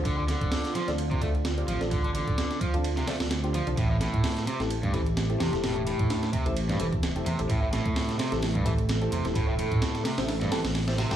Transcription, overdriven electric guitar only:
X:1
M:4/4
L:1/16
Q:"Swing 16ths" 1/4=129
K:Aphr
V:1 name="Overdriven electric guitar" clef=bass
D, D, D,4 F, z2 C, A, z3 F, z | D, D, D,4 F, z2 C, A, z3 F, z | A,, A,, A,,4 C, z2 G,, E, z3 C, z | A,, A,, A,,4 C, z2 G,, E, z3 C, z |
A,, A,, A,,4 C, z2 G,, E, z3 C, z | A,, A,, A,,4 C, z2 G,, E, z3 C, z |]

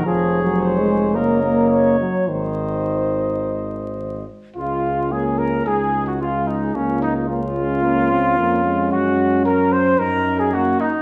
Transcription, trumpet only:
X:1
M:4/4
L:1/16
Q:1/4=110
K:Db
V:1 name="Trumpet"
d8 e8 | e12- e2 z2 | F4 A2 B2 A3 G F2 E2 | D2 E2 F12 |
G4 B2 c2 B3 A G2 E2 |]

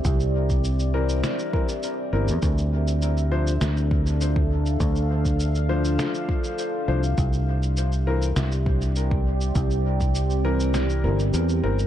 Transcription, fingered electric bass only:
X:1
M:4/4
L:1/16
Q:1/4=101
K:Cmix
V:1 name="Fingered electric bass" clef=bass
C,,8 z6 G,,, E,, | D,,8 D,,8 | D,,8 z6 C,,2 | C,,8 C,,8 |
C,,8- C,,2 G,,,2 E,,2 G,,,2 |]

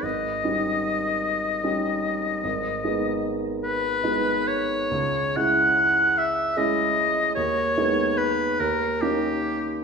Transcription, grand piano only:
X:1
M:12/8
L:1/8
Q:3/8=50
K:G#m
V:1 name="Grand piano"
G,,, [=G,CD]3 [G,CD]2 ^G,,, [^G,B,D]3 [G,B,D]2 | C,, [G,CE]3 [G,CE]2 D,, [G,B,D]2 D,, [A,CD]2 |]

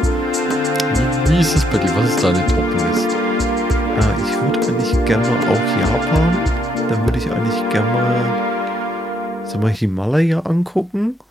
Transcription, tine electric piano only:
X:1
M:4/4
L:1/16
Q:"Swing 16ths" 1/4=98
K:Gm
V:1 name="Tine electric piano"
[CDFA]3 [CDFA]3 [CDFc]3 [CDFA] z [CDFG]2 [CDFA]3 | [B,DFA]3 [B,DFA]3 [B,DFB]3 [B,DFA] z [B,DFG]2 [B,DFA]3 | [B,DFG]3 [B,DFG]3 [B,DFA]3 [B,DFG] z2 [B,DFA] z [B,DFA]2- | [B,DFA]16 |]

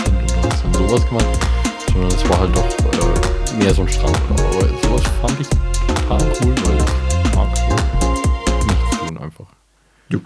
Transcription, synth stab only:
X:1
M:4/4
L:1/16
Q:"Swing 16ths" 1/4=132
K:Bbm
V:1 name="Synth stab"
z3 [DFAc] z2 [DFAc] z3 [DFAc] z4 z | z3 [FGBd]3 [FGBd] z3 [FGBd] [FGBd] z4 | z3 [EABd] z2 [EABd] z3 [EABd] z4 z | z3 [EG=Ac]3 [EGAc] z3 [EGAc] [EGAc] z4 |
z3 [DFAc] z2 [DFAc] z3 [DFAc] z4 z |]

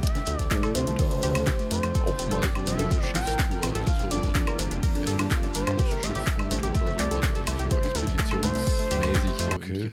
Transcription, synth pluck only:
X:1
M:4/4
L:1/16
Q:1/4=125
K:Dm
V:1 name="Synth pluck"
A, z A, A, A, A A, A, A A, G A, G A, A, A, | A C C A C C C A C C C B C B C A | D z D D D B D D B D A D F D D D | G A, A, G A, A, A, G A, A, A, A A, A A, G |
A, z A, A, A, A A, A, A A, G A, G A, A, A, |]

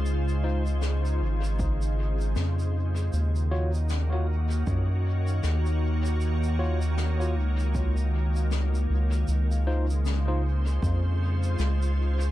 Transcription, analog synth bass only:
X:1
M:4/4
L:1/8
Q:"Swing 16ths" 1/4=78
K:Ebdor
V:1 name="Analog synth bass" clef=bass
D,,3 A,,,3 F,,2 | E,,4 G,,2 E,,2- | E,,3 D,,4 D,, | D,,4 F,,2 D,,2 |]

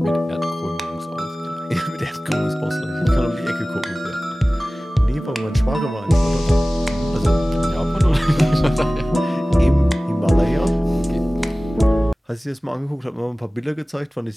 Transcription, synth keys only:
X:1
M:4/4
L:1/8
Q:"Swing 16ths" 1/4=79
K:Emix
V:1 name="Synth keys"
[E,B,Gd]6 [^D,^B,F^d]2 | [=F,B,Ed]6- [F,B,Ed] z | [E,B,Gd] [E,B,Gd] z [E,B,Gd]3 [^D,^B,F^d]2 | [=F,B,Ed] [F,B,Ed] z [F,B,EG]3 z [A,EGc] |]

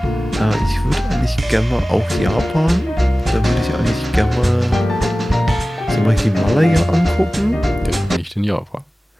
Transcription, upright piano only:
X:1
M:4/4
L:1/8
Q:"Swing" 1/4=205
K:Bb
V:1 name="Upright piano"
f2 g b3 g f | e d2 d e d2 [Ff] | [FBdf]3 [Ee] [FBdf]2 [Gg] [ce]- | [ce]2 [E^Fe]2 [FAc^f]3 z |
[Bdg] [Aa] [Afa]2 [Bdfb] [Afa]2 [Gg] | [F_Adf] [DAd]2 [Ee] [DFAd] [Fdf]2 [Ff] | [FBdf]3 [Ee] [FBdf]2 [Gg] [Ece] |]
V:2 name="Upright piano"
[D,A,B,F]4- [D,A,B,F] z3 | z6 [D,A,B,F]2 | z6 z [E,CE_G] | [E,CD^F]4- [E,CDF] z3 |
[F,A,B,G]4- [F,A,B,G] z3 | [D,_A,CG] z2 [D,A,CG]3 z2 | z3 [E,B,DG]3 z [E,A,CG] |]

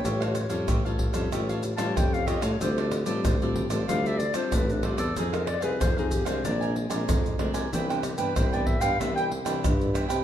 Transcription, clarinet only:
X:1
M:4/4
L:1/16
Q:1/4=94
K:C
V:1 name="Clarinet"
_d4- d z6 a g ^e _e ^c | c2 z6 f e d c B D F A | _A _B d =B c _E G c d2 z6 | z D G B c d e f e g z6 |]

